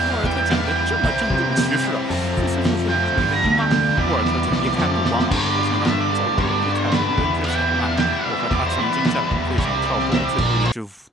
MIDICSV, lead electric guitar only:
0, 0, Header, 1, 2, 480
1, 0, Start_track
1, 0, Tempo, 534283
1, 934, Time_signature, 4, 2, 24, 8
1, 9631, End_track
2, 0, Start_track
2, 0, Title_t, "Lead electric guitar"
2, 0, Program_c, 0, 29
2, 91, Note_on_c, 0, 77, 88
2, 224, Note_off_c, 0, 77, 0
2, 224, Note_on_c, 0, 79, 89
2, 319, Note_off_c, 0, 79, 0
2, 330, Note_on_c, 0, 79, 94
2, 445, Note_off_c, 0, 79, 0
2, 445, Note_on_c, 0, 77, 86
2, 583, Note_off_c, 0, 77, 0
2, 583, Note_on_c, 0, 79, 104
2, 680, Note_off_c, 0, 79, 0
2, 691, Note_on_c, 0, 79, 109
2, 1624, Note_off_c, 0, 79, 0
2, 2598, Note_on_c, 0, 79, 114
2, 2722, Note_off_c, 0, 79, 0
2, 2732, Note_on_c, 0, 79, 107
2, 2965, Note_off_c, 0, 79, 0
2, 2987, Note_on_c, 0, 82, 92
2, 3210, Note_on_c, 0, 79, 94
2, 3213, Note_off_c, 0, 82, 0
2, 3560, Note_off_c, 0, 79, 0
2, 3579, Note_on_c, 0, 74, 115
2, 4738, Note_off_c, 0, 74, 0
2, 4803, Note_on_c, 0, 74, 89
2, 5272, Note_on_c, 0, 76, 85
2, 5280, Note_off_c, 0, 74, 0
2, 5374, Note_off_c, 0, 76, 0
2, 5395, Note_on_c, 0, 74, 90
2, 5718, Note_off_c, 0, 74, 0
2, 5752, Note_on_c, 0, 74, 96
2, 6188, Note_off_c, 0, 74, 0
2, 6224, Note_on_c, 0, 71, 86
2, 6552, Note_off_c, 0, 71, 0
2, 6696, Note_on_c, 0, 79, 103
2, 7139, Note_off_c, 0, 79, 0
2, 7163, Note_on_c, 0, 79, 103
2, 7283, Note_off_c, 0, 79, 0
2, 7287, Note_on_c, 0, 76, 99
2, 7644, Note_on_c, 0, 74, 98
2, 7659, Note_off_c, 0, 76, 0
2, 7770, Note_off_c, 0, 74, 0
2, 7777, Note_on_c, 0, 72, 91
2, 7897, Note_off_c, 0, 72, 0
2, 7897, Note_on_c, 0, 71, 78
2, 8341, Note_off_c, 0, 71, 0
2, 8617, Note_on_c, 0, 74, 88
2, 9084, Note_off_c, 0, 74, 0
2, 9088, Note_on_c, 0, 76, 95
2, 9208, Note_off_c, 0, 76, 0
2, 9208, Note_on_c, 0, 74, 92
2, 9556, Note_off_c, 0, 74, 0
2, 9567, Note_on_c, 0, 74, 101
2, 9631, Note_off_c, 0, 74, 0
2, 9631, End_track
0, 0, End_of_file